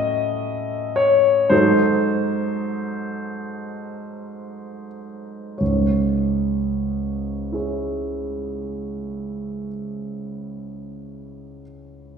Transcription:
0.00 1.48 A2 soft
0.00 1.48 F#3 soft
0.00 1.48 C#4 soft
0.00 1.48 A4 soft
0.00 0.95 D#5 medium
0.00 1.54 E5 medium
0.96 1.52 C#5 medium
1.49 5.55 G#2 soft
1.49 5.55 F#3 soft
1.49 5.55 D#4 soft
1.49 5.56 A4 soft
1.49 4.86 C5 medium
5.58 9.68 C#2 soft
5.58 9.68 G#2 soft
5.58 7.54 C#5 soft
7.52 11.60 E4 soft
7.52 11.62 G#4 soft
7.52 11.63 C#5 soft

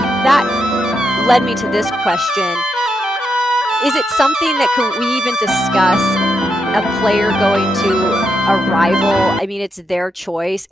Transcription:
0.00 0.88 G1 medium
0.00 0.45 G2 medium
0.00 0.46 G4 medium
0.00 0.29 G5 medium
0.25 0.62 G3 medium
0.25 0.62 B3 soft
0.25 0.63 F4 medium
0.25 0.51 E6 medium
0.46 0.91 D2 medium
0.46 0.58 D5 medium
0.46 0.63 D6 medium
0.58 0.78 E5 medium
0.58 0.86 E6 medium
0.71 0.88 G3 medium
0.71 0.88 B3 soft
0.71 0.89 F4 medium
0.78 0.92 D5 medium
0.78 0.82 F#5 medium
0.84 0.94 D6 medium
0.92 1.80 C2 medium
0.92 1.37 C3 medium
0.92 1.83 C5 medium
0.92 1.36 C6 medium
1.17 1.54 G3 soft
1.17 1.54 C4 soft
1.17 1.54 E4 medium
1.38 1.83 G2 medium
1.64 1.80 G3 soft
1.64 1.80 C4 soft
1.64 1.81 E4 soft
1.83 1.92 G4 medium
1.83 1.90 G5 medium
1.92 2.03 G4 medium
1.92 1.95 A4 medium
1.92 1.97 G5 medium
1.98 2.11 G5 medium
2.03 2.08 F#5 medium
2.08 2.28 E5 medium
2.08 2.15 F#6 medium
2.14 2.31 E6 loud
2.28 2.73 D5 medium
2.28 2.49 D6 loud
2.49 2.57 D6 medium
2.55 2.75 C6 loud
2.73 2.86 B4 medium
2.73 2.89 B5 loud
2.86 2.99 A4 medium
2.86 3.00 A5 medium
2.99 3.16 G4 medium
2.99 3.05 A5 medium
3.04 3.20 G5 medium
3.16 3.62 B4 medium
3.16 3.20 D5 medium
3.20 3.26 D6 loud
3.25 3.65 B5 loud
3.62 4.12 A4 loud
3.62 3.65 D5 loud
3.62 3.71 B5 medium
3.70 3.91 A5 loud
3.89 4.09 F6 medium
4.09 4.37 E5 medium
4.09 4.36 E6 loud
4.35 4.46 D5 medium
4.35 4.47 D6 loud
4.45 4.57 C5 medium
4.45 4.58 C6 loud
4.56 4.83 B4 medium
4.56 4.82 B5 loud
4.80 4.90 D5 medium
4.80 4.90 D6 medium
4.90 5.03 D5 medium
4.90 4.93 E5 medium
4.90 4.99 D6 medium
5.00 5.16 D5 medium
5.00 5.44 D6 loud
5.00 5.05 E6 loud
5.16 5.28 D5 medium
5.16 5.19 E5 soft
5.28 5.34 C5 medium
5.28 5.32 E5 medium
5.34 5.48 D5 medium
5.47 6.35 C2 medium
5.47 5.93 C3 medium
5.47 5.73 G4 medium
5.47 5.71 G5 loud
5.71 6.10 G3 medium
5.71 6.10 C4 soft
5.71 6.11 E4 soft
5.71 5.90 E5 medium
5.71 5.94 E6 medium
5.90 5.94 F#5 medium
5.90 6.18 D6 loud
5.94 6.39 G2 medium
5.94 6.18 D5 medium
6.16 6.36 G3 soft
6.16 6.34 C5 medium
6.16 6.39 C6 loud
6.21 6.36 C4 soft
6.21 6.37 E4 medium
6.34 6.38 D5 medium
6.34 6.49 B5 medium
6.38 7.28 F1 medium
6.38 6.85 F2 medium
6.38 6.51 B4 medium
6.50 6.59 A4 medium
6.50 6.65 A5 medium
6.59 6.63 B4 medium
6.59 6.84 G5 medium
6.63 7.02 A3 soft
6.63 7.02 C4 soft
6.63 7.02 F4 medium
6.63 6.78 G4 medium
6.78 6.84 C5 medium
6.83 7.29 C2 medium
6.83 7.27 B4 medium
6.83 7.32 B5 loud
7.10 7.27 A3 medium
7.10 7.27 C4 soft
7.10 7.27 F4 medium
7.27 7.75 G2 medium
7.27 7.31 D5 medium
7.27 7.36 A5 medium
7.31 8.18 G1 medium
7.31 7.55 G4 medium
7.35 7.57 G5 loud
7.55 7.92 G3 soft
7.55 7.92 B3 soft
7.55 7.92 F4 medium
7.55 7.75 E5 medium
7.55 7.76 E6 medium
7.75 8.20 D2 medium
7.75 7.87 D5 medium
7.75 7.91 D6 medium
7.87 8.16 E5 medium
7.87 7.94 F#6 medium
7.93 8.13 E6 medium
8.01 8.18 G3 medium
8.01 8.18 B3 soft
8.01 8.18 F4 medium
8.12 8.22 D6 medium
8.16 8.87 C5 medium
8.16 8.20 F#5 medium
8.22 9.09 C2 medium
8.22 8.66 C3 medium
8.22 8.27 D6 medium
8.26 8.68 C6 medium
8.47 8.84 G3 soft
8.47 8.84 C4 soft
8.47 8.84 E4 soft
8.67 9.12 G2 medium
8.87 9.01 C5 medium
8.87 8.90 D5 medium
8.92 9.09 G3 medium
8.92 9.09 C4 soft
8.92 9.09 E4 medium
8.92 9.03 C6 medium
9.01 9.11 A4 medium
9.01 9.13 A5 medium
9.11 9.39 A1 medium
9.11 9.39 A2 medium
9.11 9.37 B4 medium
9.11 9.38 B5 medium

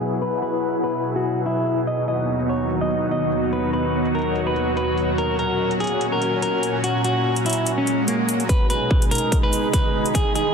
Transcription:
0.00 5.14 B2 medium
0.00 1.84 F#3 medium
0.00 1.84 E4 medium
0.00 1.87 E4 medium
0.00 0.14 G#4 medium
0.00 1.83 G#4 medium
0.00 2.93 B4 medium
0.00 2.92 F#5 medium
0.00 2.98 G#5 medium
0.00 open hi-hat medium
0.22 0.39 B4 medium
0.22 closed hi-hat medium
0.42 0.76 B4 medium
0.42 closed hi-hat soft
0.74 closed hi-hat soft
0.84 1.09 B4 medium
0.84 closed hi-hat soft
0.88 closed hi-hat medium
0.91 closed hi-hat medium
1.04 closed hi-hat medium
1.16 1.40 F#4 medium
1.25 closed hi-hat soft
1.46 1.80 E4 medium
1.46 closed hi-hat medium
1.67 open hi-hat medium
1.87 5.15 D#2 medium
1.87 5.18 D#3 medium
1.87 8.45 F#3 medium
1.87 5.15 D#4 medium
1.87 8.45 F#4 medium
1.87 2.04 D#5 medium
1.87 closed hi-hat medium
1.93 5.18 B3 medium
2.08 2.42 D#5 medium
2.08 closed hi-hat soft
2.17 9.82 F#4 medium
2.17 5.93 D#5 medium
2.26 9.65 C#5 medium
2.40 closed hi-hat soft
2.49 2.75 C#5 medium
2.49 closed hi-hat soft
2.53 closed hi-hat medium
2.56 closed hi-hat medium
2.70 closed hi-hat medium
2.81 3.06 D#5 medium
2.91 closed hi-hat soft
3.11 3.45 D#5 medium
3.11 closed hi-hat medium
3.32 open hi-hat medium
3.53 3.70 B4 medium
3.53 closed hi-hat medium
3.73 4.07 B4 medium
3.73 closed hi-hat soft
4.05 closed hi-hat soft
4.15 4.40 A#4 medium
4.15 closed hi-hat soft
4.19 closed hi-hat medium
4.22 closed hi-hat medium
4.35 closed hi-hat medium
4.47 4.71 B4 medium
4.56 closed hi-hat soft
4.77 5.11 B4 medium
4.77 closed hi-hat medium
4.98 open hi-hat medium
5.18 8.46 A#2 medium
5.18 8.46 C#4 medium
5.18 5.35 A#4 medium
5.18 closed hi-hat medium
5.27 9.50 G#5 medium
5.39 5.73 A#4 medium
5.39 closed hi-hat soft
5.68 8.49 A#5 medium
5.68 closed hi-hat soft
5.80 6.06 G#4 medium
5.80 closed hi-hat soft
5.84 closed hi-hat medium
5.87 closed hi-hat medium
6.01 closed hi-hat medium
6.12 6.37 A#4 medium
6.22 closed hi-hat soft
6.42 6.76 A#4 medium
6.42 closed hi-hat medium
6.63 open hi-hat medium
6.84 7.01 F#4 medium
6.84 closed hi-hat medium
7.04 7.38 F#4 medium
7.04 closed hi-hat soft
7.36 closed hi-hat soft
7.46 7.71 E4 medium
7.46 closed hi-hat soft
7.50 closed hi-hat medium
7.53 closed hi-hat medium
7.66 closed hi-hat medium
7.66 swell medium
7.78 8.02 C#4 medium
7.87 closed hi-hat medium
8.08 8.42 A#3 medium
8.08 closed hi-hat medium
8.29 open hi-hat medium
8.40 closed hi-hat soft
8.49 10.53 B2 medium
8.49 10.53 G#3 medium
8.49 10.53 D#4 medium
8.49 10.53 G#4 medium
8.49 10.53 G#4 loud
8.49 8.66 B4 medium
8.49 kick medium
8.49 closed hi-hat medium
8.49 riser medium
8.57 10.53 B5 medium
8.70 9.04 B4 medium
8.70 closed hi-hat medium
8.81 10.53 D#5 medium
8.91 kick medium
9.02 closed hi-hat medium
9.11 9.37 A#4 medium
9.11 closed hi-hat soft
9.15 closed hi-hat medium
9.18 closed hi-hat medium
9.32 kick medium
9.32 closed hi-hat medium
9.43 9.68 B4 medium
9.53 closed hi-hat medium
9.53 shaker soft
9.73 10.07 B4 medium
9.73 kick loud
9.73 closed hi-hat medium
10.06 closed hi-hat soft
10.15 10.32 G#4 medium
10.15 kick medium
10.15 closed hi-hat medium
10.35 10.53 G#4 medium
10.35 closed hi-hat soft

